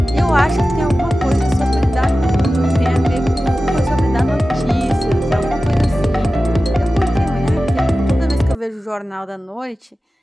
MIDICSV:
0, 0, Header, 1, 7, 480
1, 0, Start_track
1, 0, Tempo, 410959
1, 1655, Time_signature, 4, 2, 24, 8
1, 9985, End_track
2, 0, Start_track
2, 0, Title_t, "Felt piano"
2, 0, Program_c, 0, 0
2, 0, Note_on_c, 0, 77, 107
2, 201, Note_on_c, 0, 79, 109
2, 223, Note_off_c, 0, 77, 0
2, 679, Note_on_c, 0, 81, 104
2, 702, Note_off_c, 0, 79, 0
2, 1133, Note_off_c, 0, 81, 0
2, 1159, Note_on_c, 0, 77, 104
2, 1639, Note_on_c, 0, 78, 107
2, 1662, Note_off_c, 0, 77, 0
2, 1870, Note_off_c, 0, 78, 0
2, 1880, Note_on_c, 0, 79, 108
2, 2360, Note_on_c, 0, 76, 96
2, 2382, Note_off_c, 0, 79, 0
2, 2419, Note_off_c, 0, 76, 0
2, 2599, Note_on_c, 0, 78, 97
2, 3079, Note_on_c, 0, 76, 99
2, 3102, Note_off_c, 0, 78, 0
2, 3560, Note_on_c, 0, 77, 107
2, 3582, Note_off_c, 0, 76, 0
2, 4040, Note_on_c, 0, 79, 103
2, 4062, Note_off_c, 0, 77, 0
2, 4519, Note_on_c, 0, 81, 103
2, 4542, Note_off_c, 0, 79, 0
2, 5001, Note_on_c, 0, 75, 90
2, 5022, Note_off_c, 0, 81, 0
2, 5480, Note_on_c, 0, 77, 104
2, 5503, Note_off_c, 0, 75, 0
2, 5719, Note_on_c, 0, 79, 105
2, 5735, Note_off_c, 0, 77, 0
2, 6200, Note_on_c, 0, 75, 90
2, 6222, Note_off_c, 0, 79, 0
2, 6354, Note_on_c, 0, 79, 77
2, 6371, Note_off_c, 0, 75, 0
2, 6439, Note_on_c, 0, 77, 98
2, 6445, Note_off_c, 0, 79, 0
2, 6893, Note_off_c, 0, 77, 0
2, 6919, Note_on_c, 0, 74, 88
2, 7398, Note_on_c, 0, 76, 101
2, 7422, Note_off_c, 0, 74, 0
2, 7877, Note_on_c, 0, 77, 98
2, 7901, Note_off_c, 0, 76, 0
2, 8357, Note_on_c, 0, 79, 96
2, 8381, Note_off_c, 0, 77, 0
2, 8838, Note_on_c, 0, 74, 85
2, 8861, Note_off_c, 0, 79, 0
2, 8897, Note_off_c, 0, 74, 0
2, 9077, Note_on_c, 0, 76, 100
2, 9985, Note_off_c, 0, 76, 0
2, 9985, End_track
3, 0, Start_track
3, 0, Title_t, "Kalimba"
3, 0, Program_c, 1, 108
3, 335, Note_on_c, 1, 69, 76
3, 386, Note_off_c, 1, 69, 0
3, 576, Note_on_c, 1, 77, 81
3, 627, Note_off_c, 1, 77, 0
3, 697, Note_on_c, 1, 77, 86
3, 810, Note_off_c, 1, 77, 0
3, 817, Note_on_c, 1, 64, 79
3, 902, Note_off_c, 1, 64, 0
3, 938, Note_on_c, 1, 65, 108
3, 988, Note_off_c, 1, 65, 0
3, 1057, Note_on_c, 1, 65, 78
3, 1107, Note_off_c, 1, 65, 0
3, 1298, Note_on_c, 1, 64, 82
3, 1348, Note_off_c, 1, 64, 0
3, 1538, Note_on_c, 1, 77, 78
3, 1588, Note_off_c, 1, 77, 0
3, 2017, Note_on_c, 1, 69, 78
3, 2067, Note_off_c, 1, 69, 0
3, 2257, Note_on_c, 1, 76, 77
3, 2308, Note_off_c, 1, 76, 0
3, 2376, Note_on_c, 1, 76, 76
3, 2490, Note_off_c, 1, 76, 0
3, 2497, Note_on_c, 1, 64, 78
3, 2582, Note_off_c, 1, 64, 0
3, 2617, Note_on_c, 1, 64, 100
3, 2667, Note_off_c, 1, 64, 0
3, 2737, Note_on_c, 1, 64, 79
3, 2787, Note_off_c, 1, 64, 0
3, 2856, Note_on_c, 1, 60, 105
3, 2941, Note_off_c, 1, 60, 0
3, 2979, Note_on_c, 1, 60, 78
3, 3063, Note_off_c, 1, 60, 0
3, 3097, Note_on_c, 1, 76, 85
3, 3182, Note_off_c, 1, 76, 0
3, 3217, Note_on_c, 1, 64, 106
3, 3302, Note_off_c, 1, 64, 0
3, 3458, Note_on_c, 1, 60, 75
3, 3570, Note_off_c, 1, 60, 0
3, 3698, Note_on_c, 1, 69, 79
3, 3748, Note_off_c, 1, 69, 0
3, 3938, Note_on_c, 1, 77, 77
3, 3988, Note_off_c, 1, 77, 0
3, 4057, Note_on_c, 1, 77, 85
3, 4170, Note_off_c, 1, 77, 0
3, 4176, Note_on_c, 1, 64, 77
3, 4261, Note_off_c, 1, 64, 0
3, 4296, Note_on_c, 1, 65, 97
3, 4347, Note_off_c, 1, 65, 0
3, 4417, Note_on_c, 1, 72, 79
3, 4502, Note_off_c, 1, 72, 0
3, 4656, Note_on_c, 1, 64, 76
3, 4707, Note_off_c, 1, 64, 0
3, 4897, Note_on_c, 1, 77, 77
3, 4948, Note_off_c, 1, 77, 0
3, 5376, Note_on_c, 1, 69, 74
3, 5427, Note_off_c, 1, 69, 0
3, 5617, Note_on_c, 1, 77, 81
3, 5667, Note_off_c, 1, 77, 0
3, 5736, Note_on_c, 1, 77, 78
3, 5849, Note_off_c, 1, 77, 0
3, 5855, Note_on_c, 1, 63, 77
3, 5941, Note_off_c, 1, 63, 0
3, 5974, Note_on_c, 1, 65, 107
3, 6026, Note_off_c, 1, 65, 0
3, 6094, Note_on_c, 1, 72, 80
3, 6180, Note_off_c, 1, 72, 0
3, 6335, Note_on_c, 1, 63, 78
3, 6387, Note_off_c, 1, 63, 0
3, 6575, Note_on_c, 1, 77, 78
3, 6627, Note_off_c, 1, 77, 0
3, 7055, Note_on_c, 1, 69, 78
3, 7106, Note_off_c, 1, 69, 0
3, 7296, Note_on_c, 1, 77, 77
3, 7347, Note_off_c, 1, 77, 0
3, 7417, Note_on_c, 1, 77, 82
3, 7530, Note_off_c, 1, 77, 0
3, 7537, Note_on_c, 1, 64, 79
3, 7621, Note_off_c, 1, 64, 0
3, 7655, Note_on_c, 1, 65, 101
3, 7706, Note_off_c, 1, 65, 0
3, 7775, Note_on_c, 1, 72, 80
3, 7861, Note_off_c, 1, 72, 0
3, 8015, Note_on_c, 1, 64, 76
3, 8067, Note_off_c, 1, 64, 0
3, 8255, Note_on_c, 1, 77, 78
3, 8306, Note_off_c, 1, 77, 0
3, 8735, Note_on_c, 1, 69, 77
3, 8787, Note_off_c, 1, 69, 0
3, 8975, Note_on_c, 1, 77, 78
3, 9027, Note_off_c, 1, 77, 0
3, 9094, Note_on_c, 1, 77, 82
3, 9209, Note_off_c, 1, 77, 0
3, 9213, Note_on_c, 1, 64, 74
3, 9300, Note_off_c, 1, 64, 0
3, 9333, Note_on_c, 1, 64, 94
3, 9385, Note_off_c, 1, 64, 0
3, 9454, Note_on_c, 1, 72, 78
3, 9540, Note_off_c, 1, 72, 0
3, 9695, Note_on_c, 1, 64, 76
3, 9746, Note_off_c, 1, 64, 0
3, 9935, Note_on_c, 1, 76, 81
3, 9985, Note_off_c, 1, 76, 0
3, 9985, End_track
4, 0, Start_track
4, 0, Title_t, "Synth texture"
4, 0, Program_c, 2, 99
4, 0, Note_on_c, 2, 67, 83
4, 9985, Note_off_c, 2, 67, 0
4, 9985, End_track
5, 0, Start_track
5, 0, Title_t, "Ambient pad"
5, 0, Program_c, 3, 92
5, 0, Note_on_c, 3, 46, 83
5, 0, Note_on_c, 3, 58, 83
5, 0, Note_on_c, 3, 60, 72
5, 0, Note_on_c, 3, 65, 82
5, 0, Note_on_c, 3, 67, 70
5, 0, Note_on_c, 3, 77, 87
5, 70, Note_on_c, 3, 69, 85
5, 501, Note_off_c, 3, 65, 0
5, 502, Note_off_c, 3, 67, 0
5, 1654, Note_off_c, 3, 58, 0
5, 1655, Note_off_c, 3, 46, 0
5, 1658, Note_on_c, 3, 48, 77
5, 1957, Note_on_c, 3, 88, 88
5, 1960, Note_on_c, 3, 62, 78
5, 2048, Note_on_c, 3, 71, 75
5, 2422, Note_off_c, 3, 77, 0
5, 2424, Note_off_c, 3, 69, 0
5, 3574, Note_on_c, 3, 53, 71
5, 3576, Note_off_c, 3, 48, 0
5, 3875, Note_on_c, 3, 67, 85
5, 4011, Note_on_c, 3, 69, 74
5, 4248, Note_off_c, 3, 62, 0
5, 4248, Note_off_c, 3, 71, 0
5, 5254, Note_on_c, 3, 51, 73
5, 5255, Note_off_c, 3, 53, 0
5, 5256, Note_off_c, 3, 88, 0
5, 5457, Note_on_c, 3, 58, 94
5, 5675, Note_on_c, 3, 53, 84
5, 5773, Note_on_c, 3, 74, 79
5, 6119, Note_off_c, 3, 69, 0
5, 6120, Note_off_c, 3, 60, 0
5, 7414, Note_on_c, 3, 46, 81
5, 7415, Note_off_c, 3, 51, 0
5, 7807, Note_on_c, 3, 69, 82
5, 7835, Note_on_c, 3, 60, 72
5, 8182, Note_off_c, 3, 53, 0
5, 8183, Note_off_c, 3, 67, 0
5, 9333, Note_off_c, 3, 58, 0
5, 9333, Note_on_c, 3, 48, 91
5, 9335, Note_off_c, 3, 46, 0
5, 9426, Note_on_c, 3, 83, 73
5, 9453, Note_on_c, 3, 64, 83
5, 9985, Note_off_c, 3, 48, 0
5, 9985, Note_off_c, 3, 60, 0
5, 9985, Note_off_c, 3, 64, 0
5, 9985, Note_off_c, 3, 69, 0
5, 9985, Note_off_c, 3, 74, 0
5, 9985, Note_off_c, 3, 83, 0
5, 9985, End_track
6, 0, Start_track
6, 0, Title_t, "Detuned saw bass"
6, 0, Program_c, 4, 39
6, 0, Note_on_c, 4, 34, 99
6, 695, Note_on_c, 4, 29, 85
6, 712, Note_off_c, 4, 34, 0
6, 1240, Note_off_c, 4, 29, 0
6, 1417, Note_on_c, 4, 36, 88
6, 2856, Note_on_c, 4, 40, 103
6, 2873, Note_off_c, 4, 36, 0
6, 3521, Note_off_c, 4, 40, 0
6, 3576, Note_on_c, 4, 29, 95
6, 4537, Note_on_c, 4, 36, 87
6, 4554, Note_off_c, 4, 29, 0
6, 5081, Note_off_c, 4, 36, 0
6, 5255, Note_on_c, 4, 27, 81
6, 6696, Note_on_c, 4, 31, 106
6, 6713, Note_off_c, 4, 27, 0
6, 7361, Note_off_c, 4, 31, 0
6, 7416, Note_on_c, 4, 34, 103
6, 8375, Note_on_c, 4, 29, 85
6, 8392, Note_off_c, 4, 34, 0
6, 8920, Note_off_c, 4, 29, 0
6, 9094, Note_on_c, 4, 36, 80
6, 9985, Note_off_c, 4, 36, 0
6, 9985, End_track
7, 0, Start_track
7, 0, Title_t, "Drums"
7, 96, Note_on_c, 9, 42, 65
7, 96, Note_on_c, 9, 75, 50
7, 213, Note_off_c, 9, 42, 0
7, 213, Note_off_c, 9, 75, 0
7, 215, Note_on_c, 9, 36, 118
7, 332, Note_off_c, 9, 36, 0
7, 337, Note_on_c, 9, 42, 38
7, 454, Note_off_c, 9, 42, 0
7, 455, Note_on_c, 9, 36, 127
7, 457, Note_on_c, 9, 38, 127
7, 572, Note_off_c, 9, 36, 0
7, 574, Note_off_c, 9, 38, 0
7, 577, Note_on_c, 9, 42, 69
7, 694, Note_off_c, 9, 42, 0
7, 695, Note_on_c, 9, 36, 117
7, 812, Note_off_c, 9, 36, 0
7, 818, Note_on_c, 9, 42, 40
7, 935, Note_off_c, 9, 42, 0
7, 1056, Note_on_c, 9, 36, 121
7, 1057, Note_on_c, 9, 42, 68
7, 1172, Note_off_c, 9, 36, 0
7, 1174, Note_off_c, 9, 42, 0
7, 1296, Note_on_c, 9, 36, 117
7, 1296, Note_on_c, 9, 42, 54
7, 1412, Note_off_c, 9, 36, 0
7, 1413, Note_off_c, 9, 42, 0
7, 1416, Note_on_c, 9, 38, 122
7, 1533, Note_off_c, 9, 38, 0
7, 1536, Note_on_c, 9, 36, 127
7, 1537, Note_on_c, 9, 42, 63
7, 1576, Note_off_c, 9, 42, 0
7, 1576, Note_on_c, 9, 42, 50
7, 1617, Note_off_c, 9, 42, 0
7, 1617, Note_on_c, 9, 42, 42
7, 1652, Note_off_c, 9, 36, 0
7, 1657, Note_off_c, 9, 42, 0
7, 1657, Note_on_c, 9, 42, 34
7, 1697, Note_off_c, 9, 42, 0
7, 1697, Note_on_c, 9, 42, 28
7, 1737, Note_off_c, 9, 42, 0
7, 1737, Note_on_c, 9, 42, 24
7, 1776, Note_off_c, 9, 42, 0
7, 1776, Note_on_c, 9, 36, 109
7, 1776, Note_on_c, 9, 42, 53
7, 1856, Note_off_c, 9, 42, 0
7, 1856, Note_on_c, 9, 42, 41
7, 1893, Note_off_c, 9, 36, 0
7, 1937, Note_off_c, 9, 42, 0
7, 1937, Note_on_c, 9, 42, 33
7, 2017, Note_off_c, 9, 42, 0
7, 2017, Note_on_c, 9, 42, 64
7, 2017, Note_on_c, 9, 75, 50
7, 2134, Note_off_c, 9, 42, 0
7, 2134, Note_off_c, 9, 75, 0
7, 2136, Note_on_c, 9, 36, 127
7, 2253, Note_off_c, 9, 36, 0
7, 2257, Note_on_c, 9, 42, 35
7, 2373, Note_off_c, 9, 42, 0
7, 2375, Note_on_c, 9, 38, 122
7, 2376, Note_on_c, 9, 36, 116
7, 2435, Note_on_c, 9, 42, 64
7, 2492, Note_off_c, 9, 38, 0
7, 2493, Note_off_c, 9, 36, 0
7, 2552, Note_off_c, 9, 42, 0
7, 2616, Note_on_c, 9, 36, 59
7, 2676, Note_off_c, 9, 36, 0
7, 2676, Note_on_c, 9, 36, 77
7, 2736, Note_off_c, 9, 36, 0
7, 2736, Note_on_c, 9, 36, 93
7, 2796, Note_off_c, 9, 36, 0
7, 2796, Note_on_c, 9, 36, 104
7, 2856, Note_off_c, 9, 36, 0
7, 2856, Note_on_c, 9, 36, 106
7, 2856, Note_on_c, 9, 42, 34
7, 2856, Note_on_c, 9, 75, 35
7, 2973, Note_off_c, 9, 36, 0
7, 2973, Note_off_c, 9, 42, 0
7, 2973, Note_off_c, 9, 75, 0
7, 2976, Note_on_c, 9, 42, 66
7, 3093, Note_off_c, 9, 42, 0
7, 3156, Note_on_c, 9, 42, 51
7, 3216, Note_on_c, 9, 36, 127
7, 3273, Note_off_c, 9, 42, 0
7, 3333, Note_off_c, 9, 36, 0
7, 3335, Note_on_c, 9, 38, 120
7, 3452, Note_off_c, 9, 38, 0
7, 3456, Note_on_c, 9, 36, 106
7, 3456, Note_on_c, 9, 42, 62
7, 3573, Note_off_c, 9, 36, 0
7, 3573, Note_off_c, 9, 42, 0
7, 3576, Note_on_c, 9, 36, 113
7, 3692, Note_off_c, 9, 36, 0
7, 3696, Note_on_c, 9, 42, 54
7, 3813, Note_off_c, 9, 42, 0
7, 3816, Note_on_c, 9, 36, 121
7, 3933, Note_off_c, 9, 36, 0
7, 3937, Note_on_c, 9, 42, 64
7, 3937, Note_on_c, 9, 75, 49
7, 4054, Note_off_c, 9, 42, 0
7, 4054, Note_off_c, 9, 75, 0
7, 4056, Note_on_c, 9, 36, 107
7, 4172, Note_off_c, 9, 36, 0
7, 4177, Note_on_c, 9, 42, 37
7, 4294, Note_off_c, 9, 42, 0
7, 4297, Note_on_c, 9, 38, 120
7, 4414, Note_off_c, 9, 38, 0
7, 4416, Note_on_c, 9, 36, 121
7, 4417, Note_on_c, 9, 42, 62
7, 4532, Note_off_c, 9, 36, 0
7, 4534, Note_off_c, 9, 42, 0
7, 4655, Note_on_c, 9, 36, 115
7, 4657, Note_on_c, 9, 42, 36
7, 4772, Note_off_c, 9, 36, 0
7, 4773, Note_off_c, 9, 42, 0
7, 4896, Note_on_c, 9, 36, 117
7, 4897, Note_on_c, 9, 42, 64
7, 5012, Note_off_c, 9, 36, 0
7, 5014, Note_off_c, 9, 42, 0
7, 5136, Note_on_c, 9, 36, 108
7, 5138, Note_on_c, 9, 42, 53
7, 5252, Note_off_c, 9, 36, 0
7, 5255, Note_off_c, 9, 42, 0
7, 5257, Note_on_c, 9, 38, 119
7, 5373, Note_off_c, 9, 38, 0
7, 5377, Note_on_c, 9, 42, 59
7, 5494, Note_off_c, 9, 42, 0
7, 5495, Note_on_c, 9, 36, 118
7, 5612, Note_off_c, 9, 36, 0
7, 5617, Note_on_c, 9, 42, 50
7, 5646, Note_off_c, 9, 42, 0
7, 5646, Note_on_c, 9, 42, 43
7, 5676, Note_off_c, 9, 42, 0
7, 5676, Note_on_c, 9, 42, 33
7, 5706, Note_off_c, 9, 42, 0
7, 5706, Note_on_c, 9, 42, 28
7, 5735, Note_on_c, 9, 36, 102
7, 5767, Note_off_c, 9, 42, 0
7, 5767, Note_on_c, 9, 42, 18
7, 5797, Note_off_c, 9, 42, 0
7, 5797, Note_on_c, 9, 42, 15
7, 5827, Note_off_c, 9, 42, 0
7, 5827, Note_on_c, 9, 42, 12
7, 5852, Note_off_c, 9, 36, 0
7, 5857, Note_off_c, 9, 42, 0
7, 5857, Note_on_c, 9, 42, 61
7, 5857, Note_on_c, 9, 75, 50
7, 5974, Note_off_c, 9, 42, 0
7, 5974, Note_off_c, 9, 75, 0
7, 5976, Note_on_c, 9, 36, 122
7, 6092, Note_off_c, 9, 36, 0
7, 6097, Note_on_c, 9, 42, 34
7, 6214, Note_off_c, 9, 42, 0
7, 6216, Note_on_c, 9, 36, 109
7, 6217, Note_on_c, 9, 38, 116
7, 6332, Note_off_c, 9, 36, 0
7, 6334, Note_off_c, 9, 38, 0
7, 6337, Note_on_c, 9, 42, 64
7, 6454, Note_off_c, 9, 42, 0
7, 6575, Note_on_c, 9, 36, 54
7, 6577, Note_on_c, 9, 42, 36
7, 6615, Note_off_c, 9, 36, 0
7, 6615, Note_on_c, 9, 36, 65
7, 6655, Note_off_c, 9, 36, 0
7, 6655, Note_on_c, 9, 36, 75
7, 6694, Note_off_c, 9, 42, 0
7, 6695, Note_off_c, 9, 36, 0
7, 6695, Note_on_c, 9, 36, 84
7, 6735, Note_off_c, 9, 36, 0
7, 6735, Note_on_c, 9, 36, 92
7, 6775, Note_off_c, 9, 36, 0
7, 6775, Note_on_c, 9, 36, 103
7, 6815, Note_off_c, 9, 36, 0
7, 6815, Note_on_c, 9, 36, 102
7, 6818, Note_on_c, 9, 42, 65
7, 6818, Note_on_c, 9, 75, 37
7, 6932, Note_off_c, 9, 36, 0
7, 6935, Note_off_c, 9, 42, 0
7, 6935, Note_off_c, 9, 75, 0
7, 7055, Note_on_c, 9, 36, 115
7, 7057, Note_on_c, 9, 42, 53
7, 7172, Note_off_c, 9, 36, 0
7, 7174, Note_off_c, 9, 42, 0
7, 7176, Note_on_c, 9, 38, 108
7, 7293, Note_off_c, 9, 38, 0
7, 7295, Note_on_c, 9, 36, 106
7, 7296, Note_on_c, 9, 42, 66
7, 7412, Note_off_c, 9, 36, 0
7, 7413, Note_off_c, 9, 42, 0
7, 7536, Note_on_c, 9, 42, 54
7, 7652, Note_off_c, 9, 42, 0
7, 7655, Note_on_c, 9, 36, 115
7, 7772, Note_off_c, 9, 36, 0
7, 7776, Note_on_c, 9, 42, 64
7, 7776, Note_on_c, 9, 75, 53
7, 7893, Note_off_c, 9, 42, 0
7, 7893, Note_off_c, 9, 75, 0
7, 7895, Note_on_c, 9, 36, 110
7, 8012, Note_off_c, 9, 36, 0
7, 8016, Note_on_c, 9, 42, 34
7, 8133, Note_off_c, 9, 42, 0
7, 8135, Note_on_c, 9, 36, 120
7, 8196, Note_on_c, 9, 38, 118
7, 8252, Note_off_c, 9, 36, 0
7, 8257, Note_on_c, 9, 42, 65
7, 8312, Note_off_c, 9, 38, 0
7, 8374, Note_off_c, 9, 42, 0
7, 8375, Note_on_c, 9, 36, 105
7, 8492, Note_off_c, 9, 36, 0
7, 8497, Note_on_c, 9, 42, 37
7, 8614, Note_off_c, 9, 42, 0
7, 8735, Note_on_c, 9, 36, 113
7, 8737, Note_on_c, 9, 42, 67
7, 8852, Note_off_c, 9, 36, 0
7, 8853, Note_off_c, 9, 42, 0
7, 8975, Note_on_c, 9, 36, 103
7, 8976, Note_on_c, 9, 42, 54
7, 9092, Note_off_c, 9, 36, 0
7, 9093, Note_off_c, 9, 42, 0
7, 9096, Note_on_c, 9, 38, 118
7, 9213, Note_off_c, 9, 38, 0
7, 9215, Note_on_c, 9, 36, 115
7, 9216, Note_on_c, 9, 42, 62
7, 9332, Note_off_c, 9, 36, 0
7, 9333, Note_off_c, 9, 42, 0
7, 9456, Note_on_c, 9, 36, 104
7, 9457, Note_on_c, 9, 42, 57
7, 9572, Note_off_c, 9, 36, 0
7, 9574, Note_off_c, 9, 42, 0
7, 9697, Note_on_c, 9, 42, 68
7, 9697, Note_on_c, 9, 75, 56
7, 9814, Note_off_c, 9, 42, 0
7, 9814, Note_off_c, 9, 75, 0
7, 9816, Note_on_c, 9, 36, 118
7, 9932, Note_off_c, 9, 36, 0
7, 9938, Note_on_c, 9, 42, 38
7, 9985, Note_off_c, 9, 42, 0
7, 9985, End_track
0, 0, End_of_file